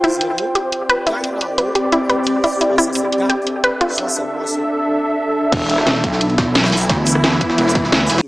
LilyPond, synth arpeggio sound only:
\new Staff \with { instrumentName = "Synth arpeggio sound" } { \time 4/4 \key e \minor \tempo 4 = 175 e'8 r4 g'8 r8 b'8 e'8 r8 | r8 b'8 g'8 e'8 b'8 r8 e'8 e'8 | e'8 r4 g'8 r8 b'8 f'8 r8 | r1 |
r1 | r1 | }